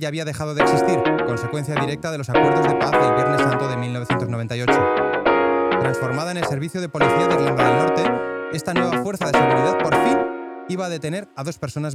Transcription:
0.60 fm bass D#2, grand piano C#4 F4 F#4 A#4
1.05 fm bass D#3
1.18 fm bass D#2
1.76 fm bass D#2
2.34 fm bass D#3, grand piano C#4 F4 F#4 A#4
2.64 fm bass D#2
2.81 fm bass D2
2.92 fm bass C#2, grand piano D#4 F#4 G#4 B4
3.39 fm bass C#3
3.52 fm bass C#2
4.10 fm bass F#2
4.67 fm bass C#3, grand piano D#4 F#4 G#4 A#4
4.75 grand piano B4
4.96 fm bass C#2
5.13 fm bass G1
5.26 fm bass F#1, grand piano C#4 F4 G#4 A#4
5.71 fm bass F#2
5.84 fm bass F#1
6.42 fm bass F#1
7.00 fm bass F#2, grand piano C#4 F4 G#4 A#4
7.30 fm bass A#1
7.47 fm bass C2
7.59 fm bass B1, grand piano C#4 D#4 F#4 G#4
7.66 grand piano A#4
8.05 fm bass B2
8.18 fm bass B1
8.76 fm bass B2
8.92 fm bass B2
9.21 fm bass B1
9.34 fm bass B2, grand piano C#4 D#4 F#4 A#4
9.50 fm bass B1
9.79 fm bass E2
9.92 fm bass D#2, grand piano C#4 F4 F#4 A#4

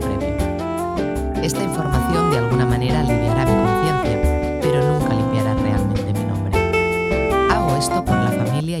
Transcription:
Already playing: upright bass C#2, nylon-string guitar C#3 A#3 E4 G#4
0.00 tenor saxophone C4, snare, shaker
0.19 tenor saxophone D4, kick, snare, shaker
0.38 upright bass F2, nylon-string guitar F3 A3 D4 G4, kick, cross-stick, snare, shaker
0.58 tenor saxophone E4, snare, shaker
0.77 tenor saxophone F4, snare, shaker
0.96 upright bass C2, nylon-string guitar A3 D4 G4, tenor saxophone D4, kick, cross-stick, snare, shaker
1.15 upright bass C2, nylon-string guitar C3, kick, snare, shaker
1.35 upright bass C2, nylon-string guitar A3 D4 G4, snare, shaker
1.53 tenor saxophone E4, cross-stick, snare, shaker
1.73 tenor saxophone F#4, kick, snare, shaker
1.92 upright bass D2, nylon-string guitar D3 A#3 C4 F#4, kick, snare, shaker
2.12 tenor saxophone G#4, snare, shaker
2.31 tenor saxophone A#4, cross-stick, snare, shaker
2.50 upright bass A#1, nylon-string guitar A#3 C4 F#4, tenor saxophone F#4, kick, snare, shaker
2.70 upright bass A#1, nylon-string guitar D3, kick, snare, shaker
2.88 upright bass A#1, nylon-string guitar A#3 C4 F#4, cross-stick, snare, shaker
3.08 tenor saxophone D4, snare, shaker
3.27 tenor saxophone E4, kick, snare, shaker
3.46 upright bass G1, nylon-string guitar G3 B3 F#4 A4, kick, cross-stick, snare, shaker
3.65 tenor saxophone F#4, snare, shaker
3.85 snare, shaker
4.04 upright bass D2, nylon-string guitar B3 F#4 A4, tenor saxophone D4, kick, cross-stick, snare, shaker
4.23 upright bass D2, nylon-string guitar D3, kick, snare, shaker
4.42 upright bass D2, snare, shaker
4.61 tenor saxophone B3, nylon-string guitar B3 F#4 A4, cross-stick, snare, shaker
4.80 kick, snare, shaker
5.00 upright bass C2, nylon-string guitar C3 E3 A#3 D4, tenor saxophone C4, kick, snare, shaker
5.19 snare, shaker
5.38 cross-stick, snare, shaker
5.57 upright bass G2, nylon-string guitar E3 A#3 D4, kick, snare, shaker
5.76 nylon-string guitar G2, upright bass G2, kick, snare, shaker
5.95 upright bass G2, cross-stick, snare, shaker
6.14 nylon-string guitar E3 A#3 D4, snare, shaker
6.34 kick, snare, shaker
6.53 upright bass F2, nylon-string guitar F3 A3 E4 G4, tenor saxophone A4, grand piano A5, kick, cross-stick, snare, shaker
6.72 tenor saxophone A4, snare, shaker
6.91 snare, shaker
7.11 upright bass C2, nylon-string guitar A3 E4 G4, grand piano D5, kick, cross-stick, snare, shaker
7.30 upright bass C2, nylon-string guitar C3, tenor saxophone G4, kick, snare, shaker
7.49 upright bass C2, nylon-string guitar A3 G4, tenor saxophone F4, snare, shaker
7.68 cross-stick, snare, shaker
7.88 tenor saxophone F4, kick, snare, shaker
8.06 upright bass G#2, nylon-string guitar G#2 F#3 A#3 C4, grand piano F#5, kick, snare, shaker
8.11 tenor saxophone F#4
8.26 snare, shaker
8.31 tenor saxophone D4
8.45 grand piano C5, cross-stick, snare, shaker
8.49 tenor saxophone C4

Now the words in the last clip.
previo. Esta información de alguna manera aliviará mi conciencia, pero nunca limpiará realmente mi nombre. Hago esto por la familia